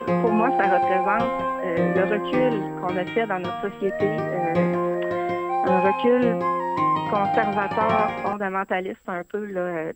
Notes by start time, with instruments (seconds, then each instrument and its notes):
Already playing: kora D#3 A#3 D#4 F4 A#4 C5
0.07 kora F3 G#4
0.27 kora F4, flute G#5
0.46 flute G5
0.63 kora F4 C5
0.82 kora C5
1.03 flute G#5
1.20 kora C4, flute F5
1.39 kora C5, flute C5
1.59 flute D#5
1.75 kora F3, flute D5
1.95 kora G#4
2.13 flute C5
2.32 kora D#3 G4, flute A#4
2.51 kora D#4
2.89 kora D#4 A#4
3.07 kora A#4
3.44 kora A#3
3.63 flute F5
3.81 flute D#5
4.00 kora D#3
4.18 kora G4
4.36 flute G5
4.55 kora F3 G#4, flute F5
4.73 kora F4, flute C5
4.94 flute D#5
5.11 kora F4 C5, flute F5
5.29 kora C5
5.49 flute G5
5.67 kora C4, flute G#5
5.85 kora C5
6.22 kora F3
6.41 kora G#4, flute C6
6.59 flute A#5
6.76 kora D#3, flute C6
6.95 kora D#5, flute A#5
7.06 kora F5
7.14 flute G5, kora G5
7.25 kora F5
7.34 kora D#4 D#5
7.43 kora F5
7.52 kora G5, flute G#5
7.62 kora F5
7.71 kora D5, flute A#5
7.81 kora C5
7.89 kora A#3 A#4, flute G5
7.99 kora G#4
8.08 kora A#4, flute F5
8.17 kora G#4
8.26 kora G4, flute G5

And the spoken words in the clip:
pour moi, ça représente le recul qu'on a fait dans notre société, un recul conservateur, fondamentaliste un peu là.